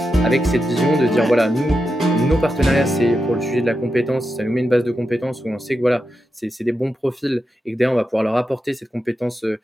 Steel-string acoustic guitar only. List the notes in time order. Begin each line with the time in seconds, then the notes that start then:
Already playing: F3 C4 F4 A4
0.13 F3 C4 D#4 A4
0.44 F3 C4 D#4 A4
0.75 F3 C4 D#4 A4
1.06 F3 C4 D#4 A4
1.24 C4 D#4 A4
1.55 C4 D#4 A4
1.68 F3 C4 D#4 A4
1.85 C4 D#4 A4
2.00 F3 C4 D#4 A4
2.30 F3 C4 D#4 A4
2.57 G2
2.62 D3 F3
2.68 A#3 D4
2.74 G4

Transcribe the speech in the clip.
avec cette vision de dire voilà, nous, nos partenariats, c'est pour le sujet de la compétence, ça nous met une base de compétences où on sait que voilà, c'est des bons profils et que d'ailleurs on va pouvoir leur apporter cette compétence